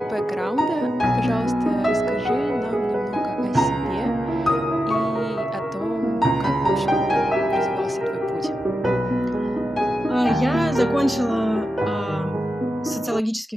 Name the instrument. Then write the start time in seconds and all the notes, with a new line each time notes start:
upright piano
Already playing: G#2 D#3 B3 D#4 G#4 B4 D#5 F#5 G#5
0.18 G#4
0.40 B4
0.58 D#4 A#5
0.81 B3
1.00 B1 G#5
1.24 B2
1.45 B3
1.66 D#4
1.84 G#4 E5
2.07 B4
2.25 G#4 F#5
2.50 B4
2.73 G#4
2.94 B4
3.13 D#4 G#5
3.38 B3
3.55 C#2 A#5
3.83 C#3
4.05 A#3
4.28 E4
4.46 A#4 D#6
4.71 E4
4.90 E5 C#6
5.15 A#4
5.37 E5
5.59 A#4
5.81 E4
6.03 A#3
6.22 C#2 A#5
6.44 C#3 B5
6.65 G3 A#5
6.88 D#4 G5
7.10 A#4 G#5
7.31 G4 E5
7.53 A#4 G5
7.78 G4
8.01 A#4
8.21 G4
8.44 D#4
8.65 G3
8.84 B1 B4
9.10 B2
9.33 G#3
9.56 D#4
9.76 G#4 G#5
10.04 D#4
10.26 D#2 G5
10.53 A#2
10.75 G3 A#4
11.03 C#4
11.29 E4
11.55 G4
11.78 G#2 B4
12.08 D#3
12.34 G#3
12.61 B3
12.86 D#4
13.11 G#4